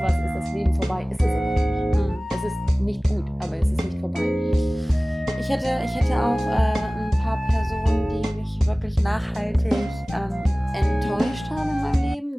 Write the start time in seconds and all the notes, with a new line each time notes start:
Already playing: F5
0.09 D#2, kick, closed hi-hat
0.46 closed hi-hat
0.66 kick
0.82 C2, cross-stick, closed hi-hat
1.19 A#1 A#3 D#4 G#4 B4 F#5, kick, closed hi-hat
1.27 C5
1.56 G#1 A#3 D#4 G#4 C5, kick, closed hi-hat
1.93 G#5, kick, closed hi-hat
2.08 A5
2.15 A#5, muted fretless electric bass stroke
2.30 A#1, cross-stick, closed hi-hat
2.68 C2, kick, closed hi-hat
3.05 C#2, kick, closed hi-hat
3.42 closed hi-hat
3.62 kick
3.78 F2, cross-stick, closed hi-hat
4.15 A#3 D#4 G#4 B4, closed hi-hat
4.24 C5
4.53 D#2, kick, closed hi-hat
4.89 D#5, kick, closed hi-hat
5.27 C2, cross-stick, closed hi-hat
5.64 A#1 F5, closed hi-hat
6.01 C2 A#3 D#4 G#4 C5 G#5, kick, closed hi-hat
6.38 closed hi-hat
6.58 kick
6.75 A#1, cross-stick, closed hi-hat
7.12 C2 A5, kick, closed hi-hat
7.49 F1, kick, closed hi-hat
7.86 D#4 G#4 C#5 F5, kick, closed hi-hat
8.23 G#1, cross-stick, closed hi-hat
8.61 kick, closed hi-hat
8.97 A#1, kick, closed hi-hat, shaker
9.20 shaker
9.35 closed hi-hat, shaker
9.55 kick, high conga, shaker
9.71 C#2 F5, snare, closed hi-hat, shaker
9.93 shaker
10.08 A#1 G5, closed hi-hat, low conga, shaker
10.30 F5, shaker
10.45 C2 G#5, kick, closed hi-hat, high conga, shaker
10.68 shaker
10.82 A#3 D#4 G#4 C#5, kick, closed hi-hat, shaker
11.05 high conga, shaker
11.19 A#1, snare, closed hi-hat, low conga, shaker
11.41 shaker
11.56 G#1 G5, open hi-hat, low conga, shaker
11.78 shaker
11.93 D#2 F#5, kick, closed hi-hat, shaker